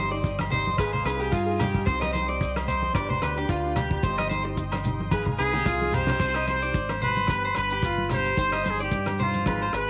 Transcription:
Already playing: fingered electric bass G1, nylon-string guitar G3 C4, clean electric guitar C5, transistor combo organ C5 D#5 G5
0.00 nylon-string guitar D#4 G4
0.11 nylon-string guitar C4 D#4 G4, clean electric guitar D5
0.24 kick, maracas
0.39 cross-stick, high conga, low agogo
0.50 nylon-string guitar G3 C4 D#4 G4, clean electric guitar C5, closed hi-hat, low conga, maracas
0.67 high conga
0.77 fingered electric bass G#1, nylon-string guitar C4 D#4 G#4, clean electric guitar B4, transistor combo organ F5 G#5, kick, cross-stick, low agogo, maracas
0.93 clean electric guitar C5, low conga
1.04 fingered electric bass C2, nylon-string guitar C4 D#4 G#4, clean electric guitar B4, cross-stick, closed hi-hat, low agogo, maracas
1.19 clean electric guitar G4, nylon-string guitar G#4
1.32 fingered electric bass G2, clean electric guitar F4, kick, maracas
1.46 nylon-string guitar D#4 G#4
1.60 clean electric guitar G4, cross-stick, closed hi-hat, high conga, low conga, low agogo, maracas
1.75 kick
1.86 fingered electric bass C2, nylon-string guitar G3 C4 D#4 G4, clean electric guitar C5, transistor combo organ C5 G5, kick, maracas
2.01 clean electric guitar D#5, cross-stick, high conga, low agogo
2.13 nylon-string guitar G3 C4 D#4 G4, clean electric guitar C5, closed hi-hat, high conga, maracas
2.29 nylon-string guitar C4 G4, clean electric guitar D5
2.41 kick, maracas
2.56 cross-stick, high conga, low agogo
2.65 nylon-string guitar G3 C4 G4, clean electric guitar C5, closed hi-hat, low conga
2.69 maracas
2.82 high conga
2.93 fingered electric bass G1, nylon-string guitar B3 D4 G4, transistor combo organ B4 D5, clean electric guitar D5, kick, cross-stick, low agogo, maracas
3.10 clean electric guitar C5, low conga
3.22 fingered electric bass D2, nylon-string guitar B3 D4 G4, clean electric guitar B4, cross-stick, closed hi-hat, low agogo, maracas
3.36 nylon-string guitar D4 G4, clean electric guitar G4
3.49 fingered electric bass D2, clean electric guitar F4, kick, maracas
3.63 nylon-string guitar D4 G4
3.76 clean electric guitar G4, cross-stick, closed hi-hat, high conga, low conga, low agogo, maracas
3.91 kick
4.02 fingered electric bass G1, nylon-string guitar G3 C4 G4, clean electric guitar C5, transistor combo organ C5 D#5, muted nylon-string guitar stroke, kick, maracas
4.18 clean electric guitar D#5, cross-stick, high conga, low agogo
4.29 nylon-string guitar G3 C4 D#4 G4, clean electric guitar C5, closed hi-hat, high conga, maracas
4.44 nylon-string guitar C4 D#4 G4, muted clean electric guitar stroke
4.57 kick, maracas
4.72 cross-stick, high conga, low agogo
4.84 nylon-string guitar G3 C4 D#4 G4, closed hi-hat, low conga, maracas
5.00 high conga
5.11 fingered electric bass G#1, nylon-string guitar C4 D#4 G#4, clean electric guitar B4, transistor combo organ F5 G#5, kick, high tom, low agogo, maracas
5.26 muted clean electric guitar stroke, kick, low conga
5.38 fingered electric bass C2, nylon-string guitar C4 D#4 G#4, trumpet G#4, clean electric guitar B4, low agogo, maracas
5.53 clean electric guitar G4, nylon-string guitar G#4, mid tom
5.66 fingered electric bass C2, clean electric guitar F4, kick, mid tom, maracas
5.81 nylon-string guitar D#4 G#4, high conga
5.92 clean electric guitar G4, trumpet C5, floor tom, low conga, low agogo, maracas
6.07 snare, low conga
6.19 fingered electric bass C2, nylon-string guitar G3 C4 D#4 G4, clean electric guitar C5, kick, crash, maracas
6.34 clean electric guitar D#5, cross-stick, low agogo
6.47 nylon-string guitar G3 C4 D#4 G4, clean electric guitar C5, trumpet C5, closed hi-hat, high conga, maracas
6.62 nylon-string guitar D#4 G4, clean electric guitar D5, closed hi-hat
6.74 fingered electric bass G#1, kick, closed hi-hat, maracas
6.89 cross-stick, high conga, low agogo
7.01 nylon-string guitar G3 C4 D#4, trumpet B4, clean electric guitar C5, closed hi-hat, low conga, maracas
7.05 nylon-string guitar G4
7.16 closed hi-hat, high conga
7.27 fingered electric bass G1, nylon-string guitar G3 B3 D4, clean electric guitar B4, kick, cross-stick, closed hi-hat, high conga, low agogo, maracas
7.31 nylon-string guitar G4
7.45 clean electric guitar C5
7.55 fingered electric bass G1, nylon-string guitar G3 B3, clean electric guitar B4, trumpet B4, cross-stick, closed hi-hat, low agogo, maracas
7.59 nylon-string guitar D4, muted nylon-string guitar stroke
7.70 clean electric guitar G4, closed hi-hat
7.82 clean electric guitar F4, kick, closed hi-hat, low conga, maracas
7.98 high conga
8.09 nylon-string guitar G3 B3 D4 G4, clean electric guitar G4, cross-stick, closed hi-hat, low conga, low agogo, maracas
8.14 trumpet C5
8.24 closed hi-hat
8.36 fingered electric bass G1, nylon-string guitar G3 C4 D#4 G4, clean electric guitar C5, kick, closed hi-hat, maracas
8.52 clean electric guitar D#5, cross-stick, low agogo
8.64 nylon-string guitar G3 C4 D#4 G4, clean electric guitar C5, closed hi-hat, high conga, maracas
8.70 trumpet G#4
8.79 nylon-string guitar D#4 G4, clean electric guitar D5, closed hi-hat
8.83 nylon-string guitar C4, trumpet G4
8.91 fingered electric bass G2, kick, closed hi-hat, maracas
9.06 cross-stick, high conga, low agogo
9.19 nylon-string guitar G3 C4 D#4 G4, clean electric guitar C5, closed hi-hat, low conga, maracas
9.23 trumpet F4
9.34 closed hi-hat, high conga
9.46 fingered electric bass G#1, nylon-string guitar C4 D#4 G#4, clean electric guitar B4, kick, cross-stick, closed hi-hat, high conga, low agogo, maracas
9.63 clean electric guitar C5
9.73 fingered electric bass G#1, nylon-string guitar C4 D#4 G#4, clean electric guitar B4, trumpet B4, cross-stick, closed hi-hat, low agogo, maracas

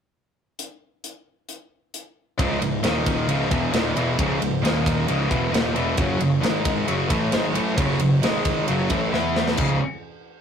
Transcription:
0.59 closed hi-hat
1.04 closed hi-hat
1.49 closed hi-hat
1.94 closed hi-hat
2.38 picked electric bass C#1, distorted electric guitar C#2 G#2 C#3, kick, ride
2.61 picked electric bass C#1, distorted electric guitar C#2 G#2, ride
2.83 picked electric bass D#1, distorted electric guitar D#2 A#2 D#3, snare, ride
3.06 kick, ride
3.28 picked electric bass C#1, distorted electric guitar C#2 G#2 C#3, ride
3.50 picked electric bass E1, distorted electric guitar E2 B2 E3, kick, ride
3.72 picked electric bass D#1, distorted electric guitar D#2 A#2 D#3, snare, ride
3.95 picked electric bass E1, distorted electric guitar E2 B2 E3, ride
4.17 picked electric bass C#1, distorted electric guitar C#2 G#2 C#3, kick, ride
4.41 picked electric bass C#1, distorted electric guitar C#2 G#2, ride
4.63 picked electric bass D#1, distorted electric guitar D#2 A#2 D#3, snare, ride
4.86 kick, ride
5.07 picked electric bass C#1, distorted electric guitar C#2 G#2 C#3, ride
5.30 picked electric bass E1, distorted electric guitar E2 B2 E3, kick, ride
5.51 picked electric bass D#1, distorted electric guitar D#2 A#2 D#3, ride
5.55 snare
5.74 picked electric bass E1, distorted electric guitar E2 B2 E3, ride
5.97 picked electric bass F#1, distorted electric guitar F#2 C#3 F#3, string section F#3 C#4 C#5, kick, ride
6.20 picked electric bass F#1, distorted electric guitar F#2 C#3, ride
6.41 picked electric bass G#1, distorted electric guitar G#2 D#3 G#3, snare, ride
6.46 string section G#3 D#4 D#5
6.65 kick, ride
6.87 picked electric bass F#1, distorted electric guitar F#2 C#3 F#3, ride
6.91 string section F#3 C#4 C#5
7.09 picked electric bass A1, distorted electric guitar A2 E3 A3, kick, ride
7.31 picked electric bass G#1, distorted electric guitar G#2 D#3 G#3, snare, ride
7.55 picked electric bass A1, distorted electric guitar A2 E3 A3, ride
7.78 picked electric bass F#1, distorted electric guitar F#2 C#3 F#3, kick, ride
7.99 picked electric bass F#1, distorted electric guitar F#2 C#3, ride
8.23 picked electric bass G#1, distorted electric guitar G#2 D#3 G#3, string section G#3 D#4 D#5, snare, ride
8.45 kick, ride
8.67 picked electric bass F#1, distorted electric guitar F#2 C#3 F#3, string section F#3 C#4 C#5, ride
8.90 picked electric bass A1, distorted electric guitar A2 E3 A3, kick, ride
9.12 picked electric bass E2, distorted electric guitar E3 B3 E4, string section E3 B3 B4, snare
9.36 snare
9.47 snare
9.57 picked electric bass C#1, distorted electric guitar C#2 G#2 C#3, string section E3 C#4 G#4, kick, crash

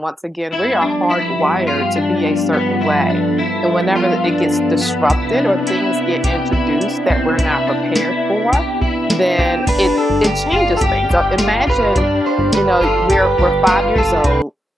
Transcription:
0.53 analog synth pad G2 F3 B3 G4, clean electric guitar E4
0.81 clean electric guitar D4
1.10 clean electric guitar E4
1.67 clean electric guitar F4
1.96 clean electric guitar D4
2.53 clean electric guitar B3
2.81 clean electric guitar E4, analog synth pad A4
3.09 clean electric guitar D4
3.38 clean electric guitar E4
3.96 clean electric guitar F4
4.24 clean electric guitar D4
4.81 clean electric guitar B3
5.10 analog synth pad C3 D4 E4, clean electric guitar E4, kick, closed hi-hat
5.38 clean electric guitar D4
5.67 clean electric guitar E4, closed hi-hat
6.24 clean electric guitar G4, kick, closed hi-hat
6.52 clean electric guitar E4, kick
6.81 closed hi-hat
7.10 clean electric guitar C4, kick
7.38 clean electric guitar E4, kick, closed hi-hat
7.67 clean electric guitar D4
7.95 clean electric guitar E4, snare, closed hi-hat
8.53 clean electric guitar G4, kick, closed hi-hat
8.81 clean electric guitar E4, kick
9.10 snare, closed hi-hat
9.38 clean electric guitar C4 G4, kick
9.67 analog synth bass G1, clean electric guitar D4 B4, analog synth pad G4 D5 F5 B5, kick, closed hi-hat, crash
9.98 clean electric guitar A4
10.10 analog synth bass G1
10.24 analog synth bass G1, clean electric guitar G4, snare, closed hi-hat
10.52 analog synth bass G1, clean electric guitar F4
10.77 clean electric guitar A4
10.81 analog synth bass G1, clean electric guitar G4, kick, closed hi-hat
11.09 analog synth bass G1, clean electric guitar G4, kick
11.38 analog synth bass G1, clean electric guitar F4, snare, closed hi-hat
11.67 analog synth bass G1, clean electric guitar F4 B4, kick
11.95 analog synth bass G1, clean electric guitar D4 D5, kick, closed hi-hat
12.26 clean electric guitar C5
12.38 analog synth bass G1
12.52 analog synth bass G1, clean electric guitar B4, snare, closed hi-hat
12.81 analog synth bass G1, clean electric guitar F4 A4
13.10 analog synth bass G1, clean electric guitar G4 B4, kick, closed hi-hat
13.38 analog synth bass G1, clean electric guitar G4, kick
13.67 analog synth bass G1, clean electric guitar F4, snare, closed hi-hat
13.95 analog synth bass G1, clean electric guitar F4 A4, kick
14.24 analog synth bass C2, clean electric guitar C4 B4, analog synth pad C5 E5 D6, kick, closed hi-hat

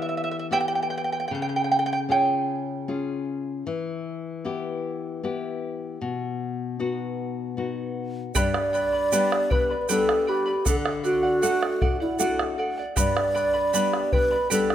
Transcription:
Already playing: nylon-string guitar E3 B3 E4 G4
0.02 charango E5
0.09 charango E5
0.17 charango E5
0.24 charango E5
0.31 charango E5
0.39 charango E5
0.51 nylon-string guitar B3 E4 G4, charango E5 G5
0.68 charango G5
0.75 charango G5
0.83 charango G5
0.90 charango G5
0.98 charango G5
1.04 charango G5
1.12 charango G5
1.20 charango G5
1.28 nylon-string guitar C#3, charango G5
1.35 charango G5
1.42 charango G5
1.49 charango G5
1.56 charango G5
1.64 charango G5
1.72 charango G5
1.79 charango G5
1.86 charango G5
1.93 charango G5
2.09 nylon-string guitar C#4 F4 G#4, charango C#5 G5
2.88 nylon-string guitar C#4 F4 G#4
3.67 nylon-string guitar E3
4.45 nylon-string guitar B3 E4 G4
5.23 nylon-string guitar B3 E4 G4
6.01 nylon-string guitar B2
6.79 nylon-string guitar B3 D#4 F#4
7.57 nylon-string guitar B3 D#4 F#4
8.35 nylon-string guitar G2, charango G4 B4 D5 G5 B5, alto flute D5, bombo rim, bombo low, shaker
8.54 bombo rim
8.73 charango B4 D5 G5 B5, shaker
8.92 charango B4 D5 B5
9.12 nylon-string guitar G3 B3 D4, charango G4 B4 D5 G5 B5, shaker
9.32 bombo rim
9.50 charango B4 D5 G5 B5, alto flute B4, bombo low
9.70 charango B4 D5 B5
9.81 alto flute B4
9.89 nylon-string guitar G3 B3 D4, charango G4 B4 D5 G5 B5, alto flute A4, shaker
10.09 bombo rim
10.27 alto flute G4, charango B4 D5 G5 B5
10.46 charango B4 D5 B5
10.65 nylon-string guitar D3, charango A4 D5 F#5, alto flute A4, bombo rim, bombo low, shaker
10.86 bombo rim
11.04 alto flute F#4, charango A4 D5 F#5, shaker
11.23 charango D5 F#5
11.42 nylon-string guitar A3 D4 F#4, charango A4 D5 F#5, shaker
11.63 bombo rim
11.81 charango A4 D5 F#5, bombo low
12.00 alto flute E4, charango D5 F#5
12.19 nylon-string guitar A3 D4 F#4, charango A4 D5 F#5, shaker
12.39 bombo rim
12.58 charango A4 D5 F#5
12.78 charango D5 F#5
12.96 nylon-string guitar G2, charango G4 B4 D5 G5 B5, alto flute D5, bombo rim, bombo low, shaker
13.17 bombo rim
13.34 charango B4 D5 G5 B5, shaker
13.54 charango B4 D5 B5
13.73 nylon-string guitar G3 B3 D4, charango G4 B4 D5 G5 B5, shaker
13.93 bombo rim
14.12 alto flute B4, charango B4 D5 G5 B5, bombo low
14.31 charango B4 D5 B5
14.50 nylon-string guitar G3 B3 D4, charango G4 B4 D5 G5 B5, alto flute A4, shaker
14.70 bombo rim

